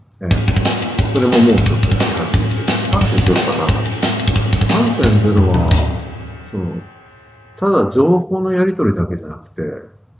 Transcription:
0.31 kick loud
0.31 ride loud
0.48 kick medium
0.48 ride medium
0.56 kick medium
0.65 snare loud
0.65 ride loud
0.82 ride medium
0.99 kick loud
0.99 ride loud
1.15 ride medium
1.32 snare loud
1.32 ride loud
1.49 ride medium
1.58 kick medium
1.66 kick loud
1.66 ride loud
1.83 kick medium
1.83 ride medium
1.92 kick medium
2.00 snare loud
2.00 ride loud
2.17 ride medium
2.34 kick loud
2.34 ride loud
2.51 ride medium
2.68 snare loud
2.68 ride medium
2.85 ride medium
2.93 kick medium
3.01 kick loud
3.01 crash loud
3.18 kick medium
3.18 ride medium
3.27 kick medium
3.35 snare loud
3.35 ride loud
3.52 ride medium
3.69 kick loud
3.69 ride loud
3.85 ride medium
4.02 snare loud
4.02 ride loud
4.19 ride medium
4.28 kick medium
4.35 kick loud
4.35 ride loud
4.53 kick medium
4.53 ride medium
4.61 kick medium
4.69 snare loud
4.69 ride loud
4.86 ride medium
5.03 kick loud
5.03 snare medium
5.37 mid tom medium
5.54 floor tom medium
5.71 kick loud
5.71 floor tom loud
5.71 china medium

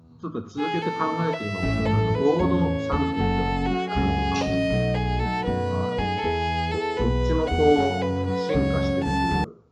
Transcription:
0.60 0.83 G#4 medium
0.82 1.35 A4 medium
1.33 1.88 E5 medium
1.62 2.14 A1 medium
1.62 2.15 A2 medium
1.62 2.15 E3 medium
1.62 2.15 A3 medium
1.62 2.17 C#4 medium
1.62 2.16 E4 medium
1.62 2.17 A4 medium
1.86 2.16 A4 medium
2.15 2.41 A3 soft
2.15 2.42 C#4 soft
2.15 2.41 E4 soft
2.15 2.41 A4 soft
2.15 2.41 B4 medium
2.40 2.74 E2 medium
2.40 2.94 A2 soft
2.40 2.94 E3 soft
2.40 2.94 A3 soft
2.40 2.93 C#4 medium
2.40 2.92 E4 soft
2.40 2.92 A4 soft
2.40 2.94 C#5 medium
2.92 3.09 E2 medium
2.92 3.19 A3 soft
2.92 3.19 C#4 soft
2.92 3.18 E4 soft
2.92 3.18 A4 soft
2.92 3.14 A4 medium
3.15 3.68 F#1 medium
3.15 3.67 A4 medium
3.19 3.70 F#2 soft
3.19 3.70 C#3 medium
3.19 3.70 F#3 medium
3.19 3.70 A3 medium
3.19 3.69 C#4 medium
3.19 3.71 F#4 medium
3.66 3.89 F#4 medium
3.70 3.95 F#3 soft
3.70 3.95 A3 soft
3.70 3.95 C#4 soft
3.70 3.96 F#4 medium
3.90 4.43 G#4 medium
3.95 4.28 C#2 medium
3.95 4.47 F#2 soft
3.95 4.47 C#3 soft
3.95 4.47 F#3 soft
3.95 4.47 A3 soft
3.95 4.46 C#4 medium
3.95 4.46 F#4 medium
4.41 4.96 D#5 medium
4.46 4.62 A1 medium
4.46 4.72 F#3 soft
4.46 4.72 A3 soft
4.46 4.71 C#4 soft
4.46 4.71 F#4 soft
4.70 5.20 B1 medium
4.70 5.22 B2 medium
4.70 5.22 F#3 medium
4.70 5.22 A3 medium
4.70 5.22 D#4 medium
4.70 5.23 F#4 medium
4.95 5.21 G#4 medium
5.19 5.47 F#3 soft
5.19 5.47 A3 medium
5.19 5.44 A4 medium
5.24 5.46 D#4 soft
5.24 5.46 F#4 medium
5.45 5.80 F#2 medium
5.45 5.99 B2 soft
5.45 5.99 F#3 soft
5.45 5.99 A3 medium
5.45 5.98 D#4 soft
5.45 5.98 F#4 medium
5.45 6.00 B4 medium
5.98 6.14 F#2 medium
5.98 6.23 A3 soft
5.98 6.24 D#4 soft
5.98 6.24 F#4 soft
5.98 6.17 G#4 medium
6.17 6.73 G#4 medium
6.17 6.21 A4 medium
6.23 6.73 E2 medium
6.23 6.71 E3 medium
6.23 6.72 B3 medium
6.23 6.72 E4 medium
6.23 6.73 G#4 medium
6.71 6.99 E3 soft
6.71 6.98 B3 soft
6.71 6.98 E4 medium
6.71 6.97 G#4 medium
6.71 6.99 A4 medium
6.97 7.33 B1 medium
6.97 7.52 E3 soft
6.97 7.50 B3 soft
6.97 7.50 E4 medium
6.97 7.49 G#4 soft
6.97 7.49 B4 medium
7.48 7.68 E2 medium
7.48 7.77 E4 soft
7.48 7.77 G#4 soft
7.48 8.03 F#5 medium
7.52 7.77 B3 soft
7.77 8.29 F#2 medium
7.77 8.28 F#2 medium
7.77 8.30 C#3 medium
7.77 8.28 F#3 medium
7.77 8.28 A3 medium
7.77 8.28 C#4 medium
7.77 8.29 F#4 medium
8.02 8.25 B4 medium
8.26 8.53 F#3 soft
8.26 8.53 A3 soft
8.26 8.53 C#4 soft
8.26 8.52 F#4 medium
8.26 8.51 B4 medium
8.49 9.03 C#5 medium
8.54 8.88 C#2 medium
8.54 9.07 F#2 soft
8.54 9.07 C#3 soft
8.54 9.07 F#3 soft
8.54 9.06 A3 soft
8.54 9.06 C#4 medium
8.54 9.05 F#4 soft
9.04 9.22 C#2 medium
9.04 9.32 F#3 soft
9.04 9.32 A3 soft
9.04 9.32 C#4 soft
9.04 9.32 F#4 soft
9.04 9.44 A5 medium
9.31 9.44 D2 medium
9.31 9.44 D3 medium
9.31 9.44 F#3 medium
9.31 9.44 A3 medium
9.31 9.44 D4 medium
9.31 9.44 F#4 medium

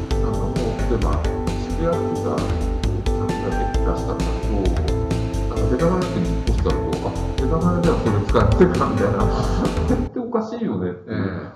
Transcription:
0.11 0.27 G1 loud
0.11 0.90 B3 medium
0.11 0.90 G4 medium
0.11 0.90 A4 medium
0.11 kick loud
0.11 closed hi-hat medium
0.33 0.49 G1 loud
0.33 closed hi-hat medium
0.56 0.72 G1 loud
0.56 snare loud
0.56 closed hi-hat medium
0.79 0.95 G1 loud
0.79 closed hi-hat medium
0.79 cowbell medium
1.02 1.18 G1 loud
1.02 kick loud
1.02 closed hi-hat medium
1.13 mid tom loud
1.24 1.40 G1 loud
1.24 1.84 B3 medium
1.24 1.84 G4 medium
1.24 1.84 A4 medium
1.24 kick loud
1.24 closed hi-hat medium
1.24 cowbell medium
1.47 1.63 G1 loud
1.47 snare loud
1.47 closed hi-hat medium
1.70 1.86 F1 medium
1.70 closed hi-hat medium
1.92 2.08 G1 loud
1.92 2.72 B3 medium
1.92 2.72 G4 medium
1.92 2.72 A4 loud
1.92 closed hi-hat medium
2.15 2.31 G1 loud
2.15 closed hi-hat medium
2.38 2.54 G1 loud
2.38 snare loud
2.38 closed hi-hat medium
2.50 mid tom loud
2.61 2.77 G1 loud
2.61 closed hi-hat medium
2.83 2.99 G1 loud
2.83 kick loud
2.83 closed hi-hat medium
2.83 mid tom loud
3.06 3.22 G1 loud
3.06 3.66 B3 medium
3.06 3.66 G4 medium
3.06 3.66 A4 medium
3.06 kick loud
3.06 closed hi-hat medium
3.29 3.45 G1 loud
3.29 3.50 A5 medium
3.29 snare loud
3.29 closed hi-hat medium
3.52 3.68 G1 medium
3.52 3.73 G5 medium
3.52 closed hi-hat medium
3.74 3.90 A1 loud
3.74 4.54 C4 medium
3.74 4.54 E4 medium
3.74 4.54 A4 medium
3.74 kick loud
3.74 closed hi-hat medium
3.97 4.13 A1 loud
3.97 closed hi-hat medium
4.20 4.36 A1 loud
4.20 snare loud
4.20 closed hi-hat medium
4.43 4.59 A1 loud
4.43 closed hi-hat medium
4.65 4.81 A1 loud
4.65 kick loud
4.65 closed hi-hat medium
4.77 mid tom loud
4.88 5.04 A1 medium
4.88 5.48 C4 medium
4.88 5.48 E4 medium
4.88 5.48 A4 medium
4.88 kick medium
4.88 closed hi-hat medium
5.11 5.27 A1 loud
5.11 snare loud
5.11 closed hi-hat medium
5.34 5.49 G1 medium
5.34 closed hi-hat medium
5.56 5.72 A1 loud
5.56 6.36 C4 medium
5.56 6.36 E4 medium
5.56 6.36 A4 medium
5.56 closed hi-hat medium
5.79 5.95 A1 loud
5.79 closed hi-hat medium
5.79 cowbell medium
6.02 6.18 A1 medium
6.02 snare loud
6.02 closed hi-hat medium
6.25 6.41 A1 loud
6.25 closed hi-hat medium
6.47 6.63 A1 loud
6.47 kick loud
6.47 closed hi-hat medium
6.58 mid tom loud
6.70 6.86 A1 loud
6.70 7.29 C4 medium
6.70 7.29 E4 medium
6.70 7.29 A4 medium
6.70 kick loud
6.70 closed hi-hat medium
6.70 cowbell medium
6.93 7.09 A1 loud
6.93 snare loud
6.93 closed hi-hat medium
7.15 7.31 F1 medium
7.15 closed hi-hat medium
7.38 7.54 G1 loud
7.38 8.17 B3 medium
7.38 8.17 G4 medium
7.38 8.17 A4 loud
7.38 kick loud
7.38 closed hi-hat medium
7.61 7.77 G1 loud
7.61 closed hi-hat medium
7.84 8.00 G1 loud
7.84 snare loud
7.84 closed hi-hat medium
8.06 8.22 G1 medium
8.06 closed hi-hat medium
8.06 cowbell medium
8.29 8.45 G1 loud
8.29 kick loud
8.29 closed hi-hat medium
8.40 mid tom loud
8.52 8.68 G1 loud
8.52 9.11 B3 medium
8.52 9.11 G4 medium
8.52 9.11 A4 medium
8.52 kick loud
8.52 closed hi-hat medium
8.74 8.90 G1 loud
8.74 snare loud
8.74 closed hi-hat medium
8.86 mid tom medium
8.97 9.13 F1 medium
8.97 closed hi-hat medium
8.97 cowbell medium
9.20 9.36 G1 loud
9.20 9.99 B3 medium
9.20 9.99 G4 medium
9.20 9.99 A4 medium
9.20 closed hi-hat medium
9.43 9.59 G1 loud
9.43 closed hi-hat medium
9.65 9.81 G1 loud
9.65 snare loud
9.65 closed hi-hat medium
9.77 mid tom loud
9.88 10.04 G1 loud
9.88 closed hi-hat medium

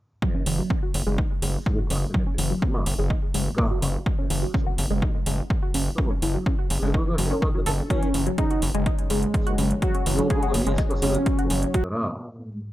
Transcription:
0.22 0.31 F#3 medium
0.22 kick loud
0.35 0.43 C#4 medium
0.46 0.61 F#1 loud
0.46 0.58 E3 medium
0.46 open hi-hat medium
0.59 0.70 F#3 medium
0.70 0.79 C#3 loud
0.70 kick loud
0.83 0.91 F#4 medium
0.94 1.02 F#1 medium
0.94 open hi-hat medium
1.07 1.21 F#1 medium
1.07 1.15 G#3 loud
1.18 1.27 D#4 medium
1.18 kick loud
1.42 1.57 F#1 medium
1.42 1.51 G#3 medium
1.42 open hi-hat loud
1.66 kick loud
1.79 1.87 F#4 medium
1.90 2.05 F#1 medium
1.90 1.99 C#3 medium
1.90 open hi-hat medium
2.14 2.23 F#3 medium
2.14 kick loud
2.27 2.35 C#4 medium
2.38 2.53 F#1 medium
2.38 2.50 E3 medium
2.38 open hi-hat loud
2.51 2.62 F#3 medium
2.62 2.71 C#3 loud
2.62 kick loud
2.75 2.83 F#4 medium
2.86 2.94 F#1 medium
2.86 open hi-hat loud
2.99 3.13 F#1 medium
2.99 3.07 G#3 loud
3.10 3.19 D#4 medium
3.10 kick loud
3.34 3.49 F#1 medium
3.34 3.43 G#3 medium
3.34 open hi-hat loud
3.58 kick loud
3.71 3.79 F#4 medium
3.82 3.97 F#1 medium
3.82 3.91 C#3 medium
3.82 open hi-hat loud
4.06 4.15 F#3 medium
4.06 kick loud
4.19 4.27 C#4 medium
4.30 4.45 F#1 medium
4.30 4.42 E3 medium
4.30 open hi-hat loud
4.43 4.54 F#3 medium
4.54 4.63 C#3 loud
4.54 kick loud
4.67 4.75 F#4 medium
4.78 4.86 F#1 medium
4.78 open hi-hat loud
4.91 5.05 F#1 medium
4.91 4.99 G#3 loud
5.02 5.11 D#4 medium
5.02 kick loud
5.26 5.41 F#1 loud
5.26 5.35 G#3 medium
5.26 open hi-hat loud
5.50 kick loud
5.63 5.71 F#4 medium
5.74 5.89 F#1 medium
5.74 5.83 C#3 medium
5.74 open hi-hat loud
5.98 6.07 F#3 medium
5.98 kick loud
6.11 6.19 C#4 medium
6.22 6.37 F#1 medium
6.22 6.34 E3 medium
6.22 open hi-hat loud
6.35 6.46 F#3 medium
6.46 6.55 C#3 loud
6.46 kick loud
6.59 6.67 F#4 medium
6.70 6.78 F#1 loud
6.70 open hi-hat loud
6.83 6.97 F#1 medium
6.83 6.91 G#3 loud
6.94 7.03 D#4 medium
6.94 kick loud
7.18 7.33 F#1 medium
7.18 7.30 F#3 medium
7.18 open hi-hat loud
7.31 7.42 C#4 medium
7.42 kick loud
7.55 7.66 F#3 medium
7.66 7.81 F#1 medium
7.66 7.71 A4 loud
7.66 open hi-hat loud
7.90 7.99 F#3 medium
7.90 11.84 F#3 medium
7.90 11.84 C#4 medium
7.90 8.21 C#4 loud
7.90 11.84 F#4 medium
7.90 11.84 C#5 medium
7.90 kick loud
7.90 closed hi-hat medium
8.03 8.11 C#4 medium
8.03 closed hi-hat soft
8.14 8.29 F#1 loud
8.14 8.26 E3 medium
8.14 open hi-hat loud
8.27 8.38 F#3 medium
8.27 closed hi-hat soft
8.38 8.47 C#3 loud
8.38 8.61 D#4 loud
8.38 kick loud
8.38 closed hi-hat medium
8.51 8.59 F#4 medium
8.51 closed hi-hat soft
8.62 8.70 F#1 medium
8.62 open hi-hat loud
8.74 8.89 F#1 medium
8.74 8.83 G#3 loud
8.74 closed hi-hat soft
8.86 8.95 D#4 medium
8.86 kick loud
8.86 closed hi-hat medium
8.98 closed hi-hat soft
9.10 9.25 F#1 loud
9.10 9.73 G#3 loud
9.10 9.19 G#3 medium
9.10 open hi-hat loud
9.23 closed hi-hat soft
9.34 kick loud
9.34 closed hi-hat medium
9.47 9.55 F#4 medium
9.47 closed hi-hat soft
9.58 9.73 F#1 medium
9.58 9.67 C#3 medium
9.58 open hi-hat loud
9.71 closed hi-hat soft
9.82 9.91 F#3 medium
9.82 10.13 F#4 loud
9.82 kick loud
9.82 closed hi-hat medium
9.95 10.03 C#4 medium
9.95 closed hi-hat soft
10.06 10.21 F#1 loud
10.06 10.18 E3 medium
10.06 open hi-hat medium
10.19 10.30 F#3 medium
10.19 closed hi-hat soft
10.30 10.39 C#3 loud
10.30 10.53 G#4 medium
10.30 kick loud
10.30 closed hi-hat medium
10.43 10.51 F#4 medium
10.43 closed hi-hat soft
10.54 10.62 F#1 loud
10.54 open hi-hat loud
10.67 10.81 F#1 medium
10.67 10.75 G#3 loud
10.67 closed hi-hat soft
10.78 10.87 D#4 medium
10.78 kick loud
10.78 closed hi-hat medium
10.91 closed hi-hat soft
11.02 11.17 F#1 loud
11.02 11.11 G#3 medium
11.02 11.65 C#4 medium
11.02 open hi-hat loud
11.15 closed hi-hat soft
11.26 kick loud
11.26 closed hi-hat medium
11.39 11.47 F#4 medium
11.39 closed hi-hat soft
11.50 11.65 F#1 medium
11.50 11.59 C#3 medium
11.50 open hi-hat loud
11.63 closed hi-hat soft
11.74 11.83 F#3 medium
11.74 11.84 F#4 loud
11.74 kick loud
11.74 closed hi-hat medium

